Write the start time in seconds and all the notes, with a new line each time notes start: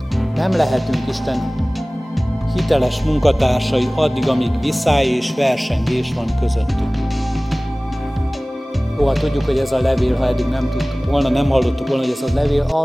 0.10 A1 A3 B3 C4 G4 A4 E5 G5 C6, kick, closed hi-hat
0.36 snare
0.52 open hi-hat
0.77 snare
0.93 G5, snare, closed hi-hat
1.34 E3 A3 B3 C4, closed hi-hat
1.59 kick
1.75 F5, closed hi-hat
2.17 A1 E5, kick, closed hi-hat
2.41 A1
2.58 snare, closed hi-hat
2.83 snare
2.99 G1, closed hi-hat
3.23 kick
3.39 A1 A3 B3 C4 G4 G5, kick, closed hi-hat
3.82 closed hi-hat
4.22 F5, snare, closed hi-hat
4.46 kick
4.62 E3 A3 B3 C4 E5, closed hi-hat
4.88 kick
5.04 closed hi-hat
5.30 snare
5.46 closed hi-hat
5.70 E1, kick
5.86 snare, closed hi-hat
6.12 snare
6.28 C2 F5, closed hi-hat
6.68 A1 C4 D4 E4 G4 C5 E5 G5 D6, kick, closed hi-hat
6.94 snare
7.11 open hi-hat
7.35 snare
7.51 snare, closed hi-hat
7.91 C4 D4 E4 G4, closed hi-hat
8.16 kick
8.33 C5, closed hi-hat
8.74 A1 D5, kick, closed hi-hat
8.99 A1
9.16 snare, closed hi-hat
9.41 snare
9.56 G1 E5, closed hi-hat
9.81 kick
9.97 A1 C4 D4 E4 G4 D5, kick, closed hi-hat
10.39 closed hi-hat
10.80 snare, closed hi-hat
11.04 kick
11.20 C4 D4 E4 G4, closed hi-hat
11.45 kick
11.58 F5
11.62 E5, kick, closed hi-hat
11.87 snare
12.03 open hi-hat
12.28 E1, kick, closed hi-hat
12.45 snare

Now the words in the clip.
nem lehetünk Isten hiteles munkatársai addig, amíg viszály és versengés van közöttünk. Jó, hát tudjuk, hogy ez a levél, ha eddig nem tudtuk volna, nem hallottuk volna, hogy ez a levél